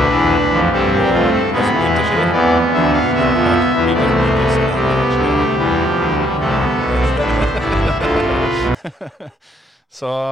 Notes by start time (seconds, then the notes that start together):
Already playing: D4 B4
0.11 E2 E3
0.51 F2 F3
0.72 G2 G3 C4 A4
0.92 G4
1.13 A3 F4
1.32 A4
1.52 G#2 G#3 B3 B4
1.73 E2 E3
1.92 G#3
2.13 F2 F3
2.32 E2 E3 B3 D5
2.73 D2 D3 E5
2.93 F5
3.14 C2 C3 E5
3.34 F2 F3
3.74 E2 E3
3.94 C2 C3 A3 D5
4.15 C5
4.34 B4
4.56 A4
4.74 C2 C3 C4 G4
4.97 B3
5.17 D2 D3
5.37 A3
5.58 E2 E3 G3
5.79 F3
5.99 D2 D3
6.19 G3
6.39 C2 C3 A3 A4
6.59 B3
6.80 B1 B2
6.99 C4
7.19 A1 A2 D4 B4
7.39 C5
7.60 G1 G2 E4 D5
7.80 E5
8.00 D2 D3 F4 A4
8.20 C2 C3
8.40 B4
8.61 B1 B2